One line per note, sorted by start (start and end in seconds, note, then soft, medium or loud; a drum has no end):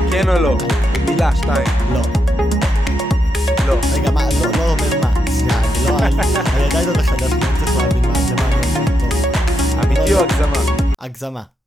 0.00 0.18 C#2 medium
0.00 3.07 C#3 medium
0.00 3.07 F3 medium
0.00 3.07 G#3 medium
0.00 3.07 A#3 medium
0.00 3.07 F4 medium
0.00 10.80 A#5 medium
0.12 0.16 C#5 loud
0.12 closed hi-hat soft
0.23 0.33 C#2 loud
0.23 kick loud
0.23 closed hi-hat medium
0.36 0.40 F4 medium
0.36 closed hi-hat soft
0.47 0.57 C#2 medium
0.47 0.52 C#4 medium
0.60 closed hi-hat soft
0.71 0.90 G#1 medium
0.71 0.76 G#4 medium
0.71 kick loud
0.71 clap loud
0.71 closed hi-hat medium
0.84 0.88 C#5 loud
0.84 closed hi-hat soft
0.95 1.05 C#2 medium
0.95 finger snap medium
1.07 1.12 F4 medium
1.07 closed hi-hat soft
1.19 1.37 C#2 medium
1.19 1.24 C#4 medium
1.19 kick loud
1.19 closed hi-hat medium
1.31 closed hi-hat soft
1.43 1.62 C#2 loud
1.43 1.48 G#4 medium
1.43 finger snap medium
1.55 1.60 C#5 loud
1.55 closed hi-hat soft
1.67 1.85 C#2 medium
1.67 kick loud
1.67 clap loud
1.67 closed hi-hat medium
1.80 1.84 F4 medium
1.80 closed hi-hat soft
1.91 2.10 C#2 medium
1.91 1.96 C#4 medium
2.04 closed hi-hat soft
2.15 2.33 C#2 medium
2.15 2.20 G#4 medium
2.15 kick loud
2.15 closed hi-hat medium
2.27 2.32 C#5 loud
2.27 closed hi-hat soft
2.39 2.58 C#2 medium
2.39 2.42 G#4 loud
2.51 2.54 G#3 medium
2.51 closed hi-hat soft
2.63 2.82 G#1 medium
2.63 2.70 C#5 medium
2.63 kick loud
2.63 clap loud
2.63 closed hi-hat medium
2.76 closed hi-hat soft
2.87 2.97 C#2 medium
2.87 2.92 C#4 medium
2.87 finger snap medium
2.99 3.04 C#5 medium
2.99 closed hi-hat soft
3.11 3.29 C#2 medium
3.11 10.75 A#2 medium
3.11 10.75 D#3 medium
3.11 10.75 F#3 medium
3.11 3.16 C#4 medium
3.11 6.91 D#4 medium
3.11 10.75 F#4 medium
3.11 kick loud
3.11 closed hi-hat medium
3.35 3.54 C#2 loud
3.35 3.40 G#4 medium
3.35 finger snap medium
3.35 open hi-hat loud
3.47 3.52 C#5 medium
3.47 closed hi-hat soft
3.59 3.77 C#2 medium
3.59 kick loud
3.59 clap loud
3.59 closed hi-hat medium
3.71 3.76 F4 medium
3.71 closed hi-hat soft
3.83 4.01 C#2 medium
3.83 3.88 C#4 medium
3.83 open hi-hat loud
3.95 closed hi-hat soft
4.07 4.17 C#2 loud
4.07 4.12 G#4 medium
4.07 kick loud
4.07 closed hi-hat medium
4.19 4.24 C#5 medium
4.19 closed hi-hat soft
4.31 4.41 C#2 medium
4.31 open hi-hat loud
4.43 4.48 F4 medium
4.43 closed hi-hat soft
4.55 4.73 G#1 medium
4.55 4.60 C#4 medium
4.55 kick loud
4.55 clap loud
4.55 closed hi-hat medium
4.67 closed hi-hat soft
4.79 4.89 C#2 medium
4.79 4.84 G#4 medium
4.79 finger snap medium
4.79 open hi-hat loud
4.91 4.96 C#5 loud
4.91 closed hi-hat soft
5.03 5.21 C#2 loud
5.03 kick loud
5.03 closed hi-hat medium
5.15 5.20 F4 medium
5.15 closed hi-hat soft
5.27 5.46 C#2 loud
5.27 5.32 C#4 medium
5.27 finger snap medium
5.27 open hi-hat loud
5.39 closed hi-hat soft
5.51 5.70 C#2 medium
5.51 5.56 G#4 medium
5.51 kick loud
5.51 clap loud
5.51 closed hi-hat medium
5.63 5.68 C#5 loud
5.63 open hi-hat medium
5.75 5.94 C#2 medium
5.75 open hi-hat loud
5.87 5.92 F4 medium
5.87 closed hi-hat soft
5.99 6.09 C#2 loud
5.99 6.04 C#4 medium
5.99 kick loud
5.99 closed hi-hat medium
6.12 closed hi-hat soft
6.23 6.33 C#2 medium
6.23 6.28 G#4 medium
6.23 open hi-hat loud
6.35 6.40 C#5 loud
6.35 closed hi-hat medium
6.47 6.66 G#1 medium
6.47 kick loud
6.47 clap loud
6.47 closed hi-hat medium
6.59 6.64 F4 medium
6.59 closed hi-hat soft
6.71 6.81 C#2 medium
6.71 6.76 C#4 medium
6.71 finger snap medium
6.71 open hi-hat loud
6.83 closed hi-hat soft
6.95 7.14 C#2 loud
6.95 10.75 C#4 medium
6.95 7.00 G#4 medium
6.95 kick loud
6.95 closed hi-hat medium
7.08 7.12 C#5 loud
7.19 7.38 C#2 loud
7.19 finger snap medium
7.19 open hi-hat loud
7.31 7.36 F4 medium
7.31 closed hi-hat soft
7.43 7.61 C#2 medium
7.43 7.48 C#4 medium
7.43 kick loud
7.43 clap loud
7.43 closed hi-hat medium
7.55 closed hi-hat soft
7.67 7.86 C#2 medium
7.67 7.72 G#4 medium
7.67 open hi-hat loud
7.80 7.84 C#5 loud
7.80 closed hi-hat medium
7.91 8.01 C#2 loud
7.91 kick loud
7.91 closed hi-hat medium
8.04 8.08 F4 medium
8.04 closed hi-hat soft
8.15 8.25 C#2 medium
8.15 8.20 C#4 medium
8.15 open hi-hat loud
8.28 closed hi-hat medium
8.39 8.57 G#1 medium
8.39 8.44 G#4 medium
8.39 kick loud
8.39 clap loud
8.39 closed hi-hat medium
8.52 8.56 C#5 medium
8.52 closed hi-hat soft
8.63 8.73 C#2 medium
8.63 finger snap medium
8.63 open hi-hat loud
8.75 8.80 F4 medium
8.75 closed hi-hat soft
8.87 9.05 C#2 medium
8.87 8.92 C#4 medium
8.87 kick loud
8.87 closed hi-hat medium
9.00 closed hi-hat soft
9.11 9.30 C#2 loud
9.11 9.16 G#4 medium
9.11 finger snap medium
9.11 open hi-hat loud
9.24 9.28 C#5 loud
9.24 closed hi-hat medium
9.35 9.53 C#2 medium
9.35 kick loud
9.35 clap loud
9.35 closed hi-hat medium
9.48 9.52 F4 medium
9.48 finger snap medium
9.48 open hi-hat medium
9.59 9.77 C#2 medium
9.59 9.64 C#4 medium
9.59 open hi-hat loud
9.72 closed hi-hat soft
9.83 9.92 C#2 loud
9.83 9.88 G#4 medium
9.83 kick loud
9.83 closed hi-hat medium
9.96 10.00 C#5 loud
9.96 closed hi-hat soft
10.07 10.17 C#2 medium
10.07 open hi-hat loud
10.19 10.24 F4 medium
10.19 closed hi-hat medium
10.31 10.49 C#2 medium
10.31 10.36 C#4 medium
10.31 kick loud
10.31 clap loud
10.31 closed hi-hat medium
10.43 closed hi-hat soft
10.55 10.73 C#2 loud
10.55 10.60 G#4 medium
10.55 finger snap medium
10.55 open hi-hat loud
10.67 10.72 C#5 loud
10.67 closed hi-hat medium
10.79 10.95 C#2 medium
10.79 10.95 C#3 medium
10.79 10.95 F3 medium
10.79 10.95 G#3 medium
10.79 10.95 B3 medium
10.79 10.84 C#4 medium
10.79 10.95 F4 medium
10.79 10.95 F5 medium
10.79 kick loud
10.79 closed hi-hat medium